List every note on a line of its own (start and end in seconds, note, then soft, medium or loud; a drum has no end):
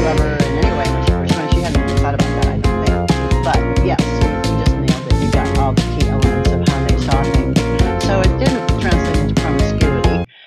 0.00 0.18 A#1 loud
0.00 0.21 C#4 medium
0.00 0.21 F4 medium
0.00 0.21 A#4 medium
0.18 0.35 C2 medium
0.18 kick medium
0.18 closed hi-hat medium
0.40 0.57 A#1 medium
0.40 0.62 C#4 medium
0.40 0.61 F4 medium
0.40 0.63 A#4 medium
0.40 snare loud
0.40 closed hi-hat medium
0.62 0.79 F1 medium
0.62 1.16 C4 medium
0.62 1.16 F4 medium
0.62 1.17 A4 loud
0.62 kick loud
0.62 crash medium
0.85 1.02 C2 medium
0.85 closed hi-hat medium
1.07 1.33 F2 loud
1.07 kick medium
1.07 closed hi-hat medium
1.29 1.55 C4 medium
1.29 1.55 F4 medium
1.29 1.56 A4 medium
1.29 snare loud
1.29 closed hi-hat medium
1.52 1.60 C2 medium
1.52 kick loud
1.52 open hi-hat medium
1.63 1.73 F#1 medium
1.63 snare soft
1.75 1.97 F1 loud
1.75 2.00 C#4 medium
1.75 2.00 F4 medium
1.75 2.01 G#4 medium
1.75 kick loud
1.75 closed hi-hat medium
1.87 snare soft
1.97 2.14 G#1 medium
1.97 kick medium
1.97 closed hi-hat medium
2.19 2.37 A#1 medium
2.19 2.45 C#4 medium
2.19 2.45 F4 medium
2.19 2.45 G#4 medium
2.19 snare loud
2.19 closed hi-hat loud
2.42 2.59 G#1 medium
2.42 kick medium
2.42 closed hi-hat medium
2.64 2.81 F1 medium
2.64 2.90 C4 medium
2.64 2.90 F4 medium
2.64 2.90 G#4 medium
2.64 kick medium
2.64 closed hi-hat medium
2.86 3.04 F2 loud
2.86 3.08 F5 medium
2.86 kick medium
2.86 closed hi-hat medium
3.08 3.26 C2 medium
3.08 3.35 C4 medium
3.08 3.35 F4 medium
3.08 3.35 G#4 medium
3.08 3.30 G#5 medium
3.08 snare loud
3.08 closed hi-hat medium
3.31 3.48 B1 medium
3.31 3.53 A#5 medium
3.31 kick loud
3.31 closed hi-hat medium
3.42 snare soft
3.54 3.71 A#1 loud
3.54 3.80 C#4 medium
3.54 3.80 F4 medium
3.54 3.80 A#4 medium
3.54 kick loud
3.54 closed hi-hat medium
3.76 3.94 C2 medium
3.76 kick medium
3.76 closed hi-hat medium
3.98 4.23 A#1 loud
3.98 4.22 C#4 medium
3.98 4.20 F4 medium
3.98 4.22 A#4 loud
3.98 snare loud
3.98 closed hi-hat loud
4.21 4.38 F1 medium
4.21 4.75 C4 medium
4.21 4.75 F4 medium
4.21 4.75 A4 loud
4.21 kick loud
4.21 closed hi-hat medium
4.44 4.61 A1 loud
4.44 closed hi-hat medium
4.66 4.92 C2 loud
4.66 kick loud
4.66 closed hi-hat medium
4.88 5.10 C5 medium
4.88 snare loud
4.88 closed hi-hat medium
5.10 5.19 A1 medium
5.10 5.54 A4 medium
5.10 kick loud
5.10 open hi-hat soft
5.22 5.30 F#1 medium
5.33 5.56 F1 loud
5.33 5.59 C#4 medium
5.33 5.59 F4 medium
5.33 5.59 G#4 medium
5.33 kick loud
5.33 closed hi-hat medium
5.44 snare soft
5.55 5.73 G#1 medium
5.55 kick medium
5.55 closed hi-hat medium
5.77 5.95 A#1 medium
5.77 6.00 F4 medium
5.77 snare loud
5.77 closed hi-hat loud
6.00 6.18 G#1 medium
6.00 6.23 G#4 medium
6.00 kick medium
6.00 closed hi-hat medium
6.22 6.40 F1 loud
6.22 6.49 C4 medium
6.22 6.49 F4 medium
6.22 6.49 G#4 medium
6.22 kick medium
6.22 closed hi-hat medium
6.45 6.63 F2 loud
6.45 kick medium
6.45 closed hi-hat medium
6.67 6.85 C2 medium
6.67 6.94 C4 medium
6.67 6.94 F4 medium
6.67 6.94 G#4 medium
6.67 snare loud
6.67 closed hi-hat medium
6.89 7.07 B1 medium
6.89 kick loud
6.89 closed hi-hat medium
7.00 snare soft
7.11 7.29 A#1 loud
7.11 7.38 C#4 medium
7.11 7.38 F4 medium
7.11 7.39 A#4 medium
7.11 kick loud
7.11 closed hi-hat medium
7.23 snare soft
7.34 7.52 C2 medium
7.34 kick medium
7.34 closed hi-hat medium
7.56 7.74 A#1 medium
7.56 7.80 C#4 medium
7.56 7.79 F4 medium
7.56 7.80 A#4 medium
7.56 snare loud
7.56 closed hi-hat loud
7.79 7.96 F1 medium
7.79 8.34 C4 medium
7.79 8.34 F4 medium
7.79 7.86 F#4 medium
7.79 kick loud
7.79 closed hi-hat medium
7.86 8.37 A4 medium
8.01 8.20 A1 medium
8.01 closed hi-hat medium
8.24 8.50 C2 medium
8.24 kick medium
8.24 closed hi-hat medium
8.46 8.73 C4 medium
8.46 8.73 F4 medium
8.46 8.73 A4 medium
8.46 snare loud
8.46 closed hi-hat medium
8.69 8.78 A1 medium
8.69 kick loud
8.69 closed hi-hat medium
8.80 8.89 F#1 loud
8.80 snare soft
8.91 9.09 F1 loud
8.91 9.18 C#4 medium
8.91 9.18 F4 medium
8.91 9.18 G#4 medium
8.91 kick loud
8.91 closed hi-hat medium
9.03 snare soft
9.14 9.31 G#1 medium
9.14 kick medium
9.14 closed hi-hat medium
9.37 9.54 A#1 medium
9.37 9.62 C#4 medium
9.37 9.63 F4 medium
9.37 9.63 G#4 medium
9.37 snare loud
9.37 closed hi-hat loud
9.59 9.76 G#1 medium
9.59 9.80 D#5 medium
9.59 kick medium
9.59 closed hi-hat medium
9.81 9.98 F1 loud
9.81 10.07 C4 medium
9.81 10.07 F4 medium
9.81 10.07 G#4 medium
9.81 10.03 F5 medium
9.81 kick medium
9.81 closed hi-hat medium
10.04 10.21 F2 loud
10.04 10.24 G#5 medium
10.04 kick medium
10.04 closed hi-hat medium